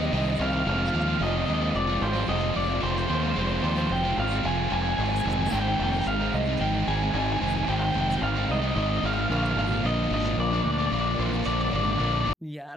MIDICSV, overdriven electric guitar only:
0, 0, Header, 1, 2, 480
1, 0, Start_track
1, 0, Tempo, 539084
1, 596, Time_signature, 4, 2, 24, 8
1, 10980, End_track
2, 0, Start_track
2, 0, Title_t, "Overdriven electric guitar"
2, 0, Program_c, 0, 29
2, 0, Note_on_c, 0, 60, 77
2, 0, Note_on_c, 0, 67, 75
2, 6, Note_on_c, 0, 55, 58
2, 101, Note_on_c, 0, 48, 97
2, 103, Note_off_c, 0, 55, 0
2, 111, Note_on_c, 0, 51, 97
2, 114, Note_on_c, 0, 55, 98
2, 116, Note_off_c, 0, 60, 0
2, 116, Note_off_c, 0, 67, 0
2, 120, Note_on_c, 0, 60, 113
2, 127, Note_on_c, 0, 67, 119
2, 329, Note_off_c, 0, 51, 0
2, 338, Note_off_c, 0, 55, 0
2, 340, Note_on_c, 0, 51, 81
2, 349, Note_on_c, 0, 55, 92
2, 354, Note_off_c, 0, 67, 0
2, 355, Note_off_c, 0, 60, 0
2, 359, Note_on_c, 0, 60, 86
2, 365, Note_on_c, 0, 67, 99
2, 451, Note_off_c, 0, 67, 0
2, 462, Note_on_c, 0, 67, 79
2, 470, Note_off_c, 0, 60, 0
2, 474, Note_on_c, 0, 60, 62
2, 475, Note_off_c, 0, 55, 0
2, 486, Note_on_c, 0, 55, 59
2, 574, Note_off_c, 0, 48, 0
2, 574, Note_off_c, 0, 51, 0
2, 574, Note_off_c, 0, 67, 0
2, 584, Note_on_c, 0, 53, 93
2, 586, Note_off_c, 0, 55, 0
2, 595, Note_on_c, 0, 56, 101
2, 599, Note_off_c, 0, 60, 0
2, 602, Note_on_c, 0, 60, 101
2, 609, Note_on_c, 0, 65, 113
2, 817, Note_off_c, 0, 53, 0
2, 821, Note_on_c, 0, 53, 84
2, 827, Note_off_c, 0, 56, 0
2, 830, Note_on_c, 0, 56, 81
2, 835, Note_off_c, 0, 60, 0
2, 838, Note_on_c, 0, 60, 93
2, 843, Note_off_c, 0, 65, 0
2, 846, Note_on_c, 0, 65, 91
2, 942, Note_off_c, 0, 65, 0
2, 946, Note_on_c, 0, 65, 81
2, 952, Note_off_c, 0, 60, 0
2, 956, Note_on_c, 0, 60, 71
2, 964, Note_off_c, 0, 56, 0
2, 968, Note_on_c, 0, 56, 61
2, 1057, Note_off_c, 0, 53, 0
2, 1061, Note_on_c, 0, 53, 102
2, 1069, Note_off_c, 0, 56, 0
2, 1072, Note_on_c, 0, 56, 110
2, 1079, Note_off_c, 0, 60, 0
2, 1082, Note_on_c, 0, 60, 104
2, 1085, Note_off_c, 0, 65, 0
2, 1088, Note_on_c, 0, 65, 115
2, 1300, Note_off_c, 0, 53, 0
2, 1304, Note_on_c, 0, 53, 80
2, 1309, Note_off_c, 0, 56, 0
2, 1313, Note_on_c, 0, 56, 87
2, 1318, Note_off_c, 0, 60, 0
2, 1322, Note_off_c, 0, 65, 0
2, 1322, Note_on_c, 0, 60, 91
2, 1326, Note_on_c, 0, 65, 99
2, 1418, Note_off_c, 0, 65, 0
2, 1428, Note_on_c, 0, 65, 76
2, 1437, Note_off_c, 0, 60, 0
2, 1441, Note_on_c, 0, 60, 67
2, 1447, Note_off_c, 0, 56, 0
2, 1450, Note_on_c, 0, 56, 66
2, 1655, Note_off_c, 0, 65, 0
2, 1665, Note_on_c, 0, 65, 82
2, 1670, Note_off_c, 0, 53, 0
2, 1673, Note_off_c, 0, 60, 0
2, 1677, Note_on_c, 0, 60, 69
2, 1684, Note_off_c, 0, 56, 0
2, 1687, Note_on_c, 0, 56, 67
2, 1885, Note_off_c, 0, 65, 0
2, 1896, Note_on_c, 0, 65, 85
2, 1908, Note_off_c, 0, 60, 0
2, 1912, Note_on_c, 0, 60, 64
2, 1920, Note_off_c, 0, 56, 0
2, 1924, Note_on_c, 0, 56, 64
2, 2019, Note_on_c, 0, 53, 97
2, 2024, Note_off_c, 0, 56, 0
2, 2027, Note_on_c, 0, 56, 103
2, 2029, Note_off_c, 0, 60, 0
2, 2032, Note_off_c, 0, 65, 0
2, 2032, Note_on_c, 0, 60, 101
2, 2042, Note_on_c, 0, 65, 102
2, 2248, Note_off_c, 0, 53, 0
2, 2258, Note_on_c, 0, 53, 90
2, 2263, Note_off_c, 0, 56, 0
2, 2266, Note_on_c, 0, 56, 97
2, 2270, Note_off_c, 0, 60, 0
2, 2271, Note_off_c, 0, 65, 0
2, 2273, Note_on_c, 0, 60, 95
2, 2282, Note_on_c, 0, 65, 91
2, 2366, Note_off_c, 0, 65, 0
2, 2376, Note_on_c, 0, 65, 76
2, 2386, Note_off_c, 0, 60, 0
2, 2390, Note_on_c, 0, 60, 75
2, 2398, Note_off_c, 0, 56, 0
2, 2401, Note_on_c, 0, 56, 63
2, 2488, Note_off_c, 0, 53, 0
2, 2498, Note_on_c, 0, 53, 112
2, 2504, Note_off_c, 0, 56, 0
2, 2508, Note_on_c, 0, 56, 116
2, 2510, Note_off_c, 0, 65, 0
2, 2511, Note_off_c, 0, 60, 0
2, 2514, Note_on_c, 0, 60, 102
2, 2521, Note_on_c, 0, 65, 111
2, 2721, Note_off_c, 0, 53, 0
2, 2732, Note_on_c, 0, 53, 76
2, 2741, Note_off_c, 0, 56, 0
2, 2744, Note_on_c, 0, 56, 83
2, 2745, Note_off_c, 0, 60, 0
2, 2749, Note_on_c, 0, 60, 86
2, 2750, Note_off_c, 0, 65, 0
2, 2761, Note_on_c, 0, 65, 83
2, 2850, Note_off_c, 0, 65, 0
2, 2861, Note_on_c, 0, 65, 82
2, 2869, Note_off_c, 0, 60, 0
2, 2873, Note_on_c, 0, 60, 71
2, 2882, Note_off_c, 0, 56, 0
2, 2886, Note_on_c, 0, 56, 62
2, 2966, Note_off_c, 0, 53, 0
2, 2977, Note_on_c, 0, 53, 88
2, 2983, Note_off_c, 0, 56, 0
2, 2987, Note_on_c, 0, 56, 107
2, 2990, Note_off_c, 0, 60, 0
2, 2990, Note_off_c, 0, 65, 0
2, 2994, Note_on_c, 0, 60, 96
2, 3001, Note_on_c, 0, 65, 110
2, 3207, Note_off_c, 0, 53, 0
2, 3218, Note_on_c, 0, 53, 84
2, 3223, Note_off_c, 0, 56, 0
2, 3227, Note_on_c, 0, 56, 75
2, 3230, Note_off_c, 0, 60, 0
2, 3231, Note_off_c, 0, 65, 0
2, 3234, Note_on_c, 0, 60, 81
2, 3242, Note_on_c, 0, 65, 84
2, 3333, Note_off_c, 0, 65, 0
2, 3344, Note_on_c, 0, 65, 73
2, 3351, Note_off_c, 0, 60, 0
2, 3355, Note_on_c, 0, 60, 71
2, 3362, Note_off_c, 0, 56, 0
2, 3366, Note_on_c, 0, 56, 60
2, 3578, Note_off_c, 0, 65, 0
2, 3587, Note_off_c, 0, 53, 0
2, 3588, Note_on_c, 0, 65, 79
2, 3599, Note_off_c, 0, 60, 0
2, 3603, Note_on_c, 0, 60, 68
2, 3606, Note_off_c, 0, 56, 0
2, 3610, Note_on_c, 0, 56, 62
2, 3816, Note_off_c, 0, 65, 0
2, 3827, Note_on_c, 0, 65, 81
2, 3836, Note_off_c, 0, 60, 0
2, 3840, Note_on_c, 0, 60, 68
2, 3847, Note_off_c, 0, 56, 0
2, 3851, Note_on_c, 0, 56, 59
2, 3938, Note_on_c, 0, 53, 93
2, 3944, Note_off_c, 0, 56, 0
2, 3948, Note_on_c, 0, 56, 103
2, 3951, Note_off_c, 0, 60, 0
2, 3952, Note_off_c, 0, 65, 0
2, 3955, Note_on_c, 0, 60, 98
2, 3963, Note_on_c, 0, 65, 101
2, 4168, Note_off_c, 0, 53, 0
2, 4179, Note_on_c, 0, 53, 74
2, 4185, Note_off_c, 0, 56, 0
2, 4188, Note_on_c, 0, 56, 83
2, 4191, Note_off_c, 0, 65, 0
2, 4192, Note_off_c, 0, 60, 0
2, 4196, Note_on_c, 0, 60, 90
2, 4202, Note_on_c, 0, 65, 89
2, 4293, Note_off_c, 0, 65, 0
2, 4304, Note_on_c, 0, 65, 73
2, 4315, Note_off_c, 0, 60, 0
2, 4318, Note_on_c, 0, 60, 69
2, 4327, Note_off_c, 0, 56, 0
2, 4330, Note_on_c, 0, 56, 58
2, 4413, Note_off_c, 0, 53, 0
2, 4416, Note_off_c, 0, 65, 0
2, 4427, Note_on_c, 0, 44, 91
2, 4436, Note_on_c, 0, 51, 107
2, 4440, Note_off_c, 0, 56, 0
2, 4444, Note_off_c, 0, 60, 0
2, 4444, Note_on_c, 0, 56, 109
2, 4447, Note_on_c, 0, 60, 111
2, 4452, Note_on_c, 0, 63, 113
2, 4657, Note_off_c, 0, 51, 0
2, 4668, Note_on_c, 0, 51, 78
2, 4675, Note_off_c, 0, 56, 0
2, 4678, Note_on_c, 0, 56, 79
2, 4683, Note_off_c, 0, 60, 0
2, 4686, Note_on_c, 0, 60, 80
2, 4689, Note_off_c, 0, 63, 0
2, 4693, Note_on_c, 0, 63, 84
2, 4780, Note_off_c, 0, 63, 0
2, 4784, Note_on_c, 0, 63, 72
2, 4792, Note_off_c, 0, 60, 0
2, 4796, Note_on_c, 0, 60, 70
2, 4802, Note_off_c, 0, 56, 0
2, 4805, Note_on_c, 0, 56, 57
2, 4900, Note_off_c, 0, 51, 0
2, 4902, Note_off_c, 0, 44, 0
2, 4905, Note_on_c, 0, 44, 101
2, 4911, Note_on_c, 0, 51, 100
2, 4914, Note_off_c, 0, 56, 0
2, 4918, Note_on_c, 0, 56, 103
2, 4919, Note_off_c, 0, 60, 0
2, 4922, Note_on_c, 0, 60, 104
2, 4924, Note_off_c, 0, 63, 0
2, 4927, Note_on_c, 0, 63, 110
2, 5132, Note_off_c, 0, 51, 0
2, 5143, Note_on_c, 0, 51, 83
2, 5150, Note_off_c, 0, 56, 0
2, 5153, Note_on_c, 0, 56, 78
2, 5159, Note_off_c, 0, 60, 0
2, 5162, Note_on_c, 0, 60, 88
2, 5167, Note_off_c, 0, 63, 0
2, 5171, Note_on_c, 0, 63, 82
2, 5257, Note_off_c, 0, 63, 0
2, 5268, Note_on_c, 0, 63, 82
2, 5271, Note_off_c, 0, 60, 0
2, 5282, Note_off_c, 0, 56, 0
2, 5282, Note_on_c, 0, 60, 64
2, 5292, Note_on_c, 0, 56, 55
2, 5506, Note_off_c, 0, 63, 0
2, 5510, Note_off_c, 0, 51, 0
2, 5515, Note_off_c, 0, 60, 0
2, 5517, Note_on_c, 0, 63, 78
2, 5526, Note_on_c, 0, 60, 65
2, 5527, Note_off_c, 0, 56, 0
2, 5537, Note_on_c, 0, 56, 65
2, 5743, Note_off_c, 0, 63, 0
2, 5754, Note_on_c, 0, 63, 78
2, 5756, Note_off_c, 0, 60, 0
2, 5766, Note_off_c, 0, 56, 0
2, 5766, Note_on_c, 0, 60, 68
2, 5777, Note_on_c, 0, 56, 60
2, 5869, Note_off_c, 0, 44, 0
2, 5870, Note_off_c, 0, 56, 0
2, 5873, Note_on_c, 0, 44, 93
2, 5879, Note_off_c, 0, 60, 0
2, 5879, Note_on_c, 0, 51, 99
2, 5881, Note_on_c, 0, 56, 100
2, 5882, Note_off_c, 0, 63, 0
2, 5890, Note_on_c, 0, 60, 99
2, 5893, Note_on_c, 0, 63, 108
2, 6104, Note_off_c, 0, 51, 0
2, 6112, Note_off_c, 0, 56, 0
2, 6115, Note_on_c, 0, 51, 82
2, 6122, Note_off_c, 0, 60, 0
2, 6122, Note_on_c, 0, 56, 84
2, 6128, Note_off_c, 0, 63, 0
2, 6133, Note_on_c, 0, 60, 93
2, 6139, Note_on_c, 0, 63, 100
2, 6223, Note_off_c, 0, 63, 0
2, 6233, Note_on_c, 0, 63, 69
2, 6235, Note_off_c, 0, 60, 0
2, 6246, Note_on_c, 0, 60, 71
2, 6247, Note_off_c, 0, 56, 0
2, 6258, Note_on_c, 0, 56, 62
2, 6339, Note_off_c, 0, 44, 0
2, 6346, Note_off_c, 0, 51, 0
2, 6350, Note_on_c, 0, 44, 105
2, 6354, Note_off_c, 0, 56, 0
2, 6357, Note_on_c, 0, 51, 105
2, 6358, Note_off_c, 0, 60, 0
2, 6364, Note_off_c, 0, 63, 0
2, 6365, Note_on_c, 0, 56, 103
2, 6369, Note_on_c, 0, 60, 114
2, 6375, Note_on_c, 0, 63, 118
2, 6576, Note_off_c, 0, 51, 0
2, 6586, Note_off_c, 0, 56, 0
2, 6586, Note_on_c, 0, 51, 75
2, 6591, Note_off_c, 0, 60, 0
2, 6596, Note_on_c, 0, 56, 88
2, 6600, Note_off_c, 0, 63, 0
2, 6601, Note_on_c, 0, 60, 91
2, 6610, Note_on_c, 0, 63, 92
2, 6699, Note_off_c, 0, 63, 0
2, 6708, Note_off_c, 0, 60, 0
2, 6710, Note_on_c, 0, 63, 77
2, 6719, Note_on_c, 0, 60, 70
2, 6723, Note_off_c, 0, 56, 0
2, 6734, Note_on_c, 0, 56, 56
2, 6812, Note_off_c, 0, 44, 0
2, 6822, Note_off_c, 0, 51, 0
2, 6823, Note_on_c, 0, 44, 100
2, 6826, Note_off_c, 0, 56, 0
2, 6830, Note_off_c, 0, 60, 0
2, 6832, Note_on_c, 0, 51, 110
2, 6837, Note_off_c, 0, 63, 0
2, 6837, Note_on_c, 0, 56, 107
2, 6840, Note_on_c, 0, 60, 116
2, 6847, Note_on_c, 0, 63, 101
2, 7062, Note_off_c, 0, 51, 0
2, 7069, Note_off_c, 0, 56, 0
2, 7073, Note_on_c, 0, 51, 78
2, 7078, Note_off_c, 0, 60, 0
2, 7079, Note_on_c, 0, 56, 88
2, 7085, Note_off_c, 0, 63, 0
2, 7088, Note_on_c, 0, 60, 85
2, 7096, Note_on_c, 0, 63, 85
2, 7178, Note_off_c, 0, 63, 0
2, 7189, Note_on_c, 0, 63, 72
2, 7191, Note_off_c, 0, 60, 0
2, 7201, Note_on_c, 0, 60, 74
2, 7203, Note_off_c, 0, 56, 0
2, 7214, Note_on_c, 0, 56, 67
2, 7310, Note_off_c, 0, 44, 0
2, 7427, Note_off_c, 0, 63, 0
2, 7435, Note_off_c, 0, 51, 0
2, 7438, Note_on_c, 0, 63, 79
2, 7441, Note_off_c, 0, 60, 0
2, 7450, Note_off_c, 0, 56, 0
2, 7451, Note_on_c, 0, 60, 74
2, 7461, Note_on_c, 0, 56, 63
2, 7662, Note_off_c, 0, 63, 0
2, 7672, Note_on_c, 0, 63, 77
2, 7676, Note_off_c, 0, 60, 0
2, 7685, Note_off_c, 0, 56, 0
2, 7686, Note_on_c, 0, 60, 69
2, 7695, Note_on_c, 0, 56, 67
2, 7794, Note_on_c, 0, 44, 101
2, 7799, Note_off_c, 0, 56, 0
2, 7804, Note_on_c, 0, 51, 107
2, 7805, Note_off_c, 0, 60, 0
2, 7810, Note_off_c, 0, 63, 0
2, 7810, Note_on_c, 0, 56, 106
2, 7816, Note_on_c, 0, 60, 105
2, 7821, Note_on_c, 0, 63, 122
2, 8018, Note_off_c, 0, 51, 0
2, 8029, Note_on_c, 0, 51, 79
2, 8030, Note_off_c, 0, 56, 0
2, 8038, Note_off_c, 0, 60, 0
2, 8040, Note_on_c, 0, 56, 94
2, 8042, Note_off_c, 0, 63, 0
2, 8049, Note_on_c, 0, 60, 99
2, 8053, Note_on_c, 0, 63, 105
2, 8150, Note_off_c, 0, 63, 0
2, 8159, Note_off_c, 0, 60, 0
2, 8161, Note_on_c, 0, 63, 82
2, 8170, Note_on_c, 0, 60, 73
2, 8172, Note_off_c, 0, 56, 0
2, 8183, Note_on_c, 0, 56, 69
2, 8259, Note_off_c, 0, 51, 0
2, 8261, Note_off_c, 0, 44, 0
2, 8265, Note_off_c, 0, 63, 0
2, 8269, Note_off_c, 0, 60, 0
2, 8276, Note_off_c, 0, 56, 0
2, 8278, Note_on_c, 0, 46, 97
2, 8287, Note_on_c, 0, 50, 118
2, 8294, Note_on_c, 0, 53, 104
2, 8299, Note_on_c, 0, 58, 114
2, 8305, Note_on_c, 0, 62, 117
2, 8504, Note_off_c, 0, 50, 0
2, 8515, Note_on_c, 0, 50, 83
2, 8522, Note_off_c, 0, 53, 0
2, 8525, Note_on_c, 0, 53, 83
2, 8528, Note_off_c, 0, 58, 0
2, 8531, Note_on_c, 0, 58, 86
2, 8535, Note_off_c, 0, 62, 0
2, 8539, Note_on_c, 0, 62, 94
2, 8639, Note_off_c, 0, 62, 0
2, 8642, Note_on_c, 0, 62, 74
2, 8652, Note_off_c, 0, 58, 0
2, 8655, Note_on_c, 0, 58, 72
2, 8663, Note_off_c, 0, 53, 0
2, 8667, Note_on_c, 0, 53, 61
2, 8754, Note_off_c, 0, 50, 0
2, 8755, Note_off_c, 0, 46, 0
2, 8759, Note_on_c, 0, 46, 103
2, 8764, Note_on_c, 0, 50, 109
2, 8767, Note_off_c, 0, 53, 0
2, 8770, Note_on_c, 0, 53, 97
2, 8774, Note_off_c, 0, 58, 0
2, 8778, Note_on_c, 0, 58, 116
2, 8779, Note_off_c, 0, 62, 0
2, 8783, Note_on_c, 0, 62, 103
2, 8980, Note_off_c, 0, 50, 0
2, 8991, Note_on_c, 0, 50, 86
2, 8996, Note_off_c, 0, 53, 0
2, 8999, Note_on_c, 0, 53, 88
2, 9006, Note_off_c, 0, 58, 0
2, 9010, Note_on_c, 0, 58, 86
2, 9013, Note_off_c, 0, 62, 0
2, 9016, Note_on_c, 0, 62, 94
2, 9110, Note_off_c, 0, 62, 0
2, 9121, Note_on_c, 0, 62, 82
2, 9128, Note_off_c, 0, 58, 0
2, 9131, Note_on_c, 0, 58, 72
2, 9132, Note_off_c, 0, 53, 0
2, 9143, Note_on_c, 0, 53, 71
2, 9353, Note_off_c, 0, 62, 0
2, 9354, Note_off_c, 0, 50, 0
2, 9363, Note_on_c, 0, 62, 81
2, 9371, Note_off_c, 0, 58, 0
2, 9374, Note_on_c, 0, 58, 70
2, 9376, Note_off_c, 0, 53, 0
2, 9387, Note_on_c, 0, 53, 67
2, 9591, Note_off_c, 0, 62, 0
2, 9601, Note_on_c, 0, 62, 74
2, 9607, Note_off_c, 0, 58, 0
2, 9610, Note_on_c, 0, 58, 69
2, 9611, Note_off_c, 0, 53, 0
2, 9622, Note_on_c, 0, 53, 67
2, 9707, Note_off_c, 0, 46, 0
2, 9710, Note_on_c, 0, 46, 93
2, 9717, Note_off_c, 0, 53, 0
2, 9718, Note_on_c, 0, 50, 102
2, 9724, Note_off_c, 0, 62, 0
2, 9725, Note_off_c, 0, 58, 0
2, 9727, Note_on_c, 0, 53, 104
2, 9729, Note_on_c, 0, 58, 102
2, 9735, Note_on_c, 0, 62, 103
2, 9946, Note_off_c, 0, 50, 0
2, 9954, Note_off_c, 0, 53, 0
2, 9957, Note_on_c, 0, 50, 80
2, 9965, Note_on_c, 0, 53, 85
2, 9969, Note_off_c, 0, 62, 0
2, 9971, Note_off_c, 0, 58, 0
2, 9974, Note_on_c, 0, 58, 92
2, 9979, Note_on_c, 0, 62, 99
2, 10063, Note_off_c, 0, 62, 0
2, 10074, Note_on_c, 0, 62, 70
2, 10078, Note_off_c, 0, 58, 0
2, 10086, Note_off_c, 0, 53, 0
2, 10089, Note_on_c, 0, 58, 74
2, 10097, Note_on_c, 0, 53, 59
2, 10183, Note_off_c, 0, 46, 0
2, 10188, Note_off_c, 0, 50, 0
2, 10194, Note_on_c, 0, 46, 97
2, 10197, Note_off_c, 0, 53, 0
2, 10199, Note_on_c, 0, 50, 102
2, 10202, Note_off_c, 0, 58, 0
2, 10207, Note_off_c, 0, 62, 0
2, 10207, Note_on_c, 0, 53, 108
2, 10213, Note_on_c, 0, 58, 109
2, 10218, Note_on_c, 0, 62, 106
2, 10419, Note_off_c, 0, 50, 0
2, 10429, Note_off_c, 0, 53, 0
2, 10430, Note_on_c, 0, 50, 80
2, 10437, Note_off_c, 0, 58, 0
2, 10439, Note_on_c, 0, 53, 77
2, 10442, Note_off_c, 0, 62, 0
2, 10447, Note_on_c, 0, 58, 81
2, 10453, Note_on_c, 0, 62, 87
2, 10540, Note_off_c, 0, 62, 0
2, 10550, Note_on_c, 0, 62, 80
2, 10553, Note_off_c, 0, 58, 0
2, 10564, Note_off_c, 0, 53, 0
2, 10564, Note_on_c, 0, 58, 61
2, 10574, Note_on_c, 0, 53, 59
2, 10658, Note_off_c, 0, 46, 0
2, 10668, Note_off_c, 0, 50, 0
2, 10669, Note_on_c, 0, 46, 93
2, 10671, Note_off_c, 0, 53, 0
2, 10678, Note_on_c, 0, 50, 108
2, 10679, Note_off_c, 0, 58, 0
2, 10681, Note_off_c, 0, 62, 0
2, 10681, Note_on_c, 0, 53, 102
2, 10689, Note_on_c, 0, 58, 105
2, 10692, Note_on_c, 0, 62, 106
2, 10896, Note_off_c, 0, 50, 0
2, 10905, Note_off_c, 0, 53, 0
2, 10907, Note_on_c, 0, 50, 82
2, 10912, Note_off_c, 0, 58, 0
2, 10916, Note_on_c, 0, 53, 79
2, 10919, Note_off_c, 0, 62, 0
2, 10923, Note_on_c, 0, 58, 88
2, 10930, Note_on_c, 0, 62, 91
2, 10980, Note_off_c, 0, 46, 0
2, 10980, Note_off_c, 0, 50, 0
2, 10980, Note_off_c, 0, 53, 0
2, 10980, Note_off_c, 0, 58, 0
2, 10980, Note_off_c, 0, 62, 0
2, 10980, End_track
0, 0, End_of_file